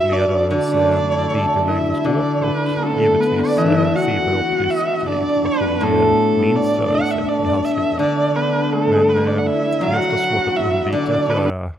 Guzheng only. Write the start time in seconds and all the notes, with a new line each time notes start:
0.51 D3
0.72 A3
0.92 D4
1.12 E4
1.30 A4
2.04 D3
3.57 E3
5.81 A2
7.99 D3
9.81 F#3
10.92 D3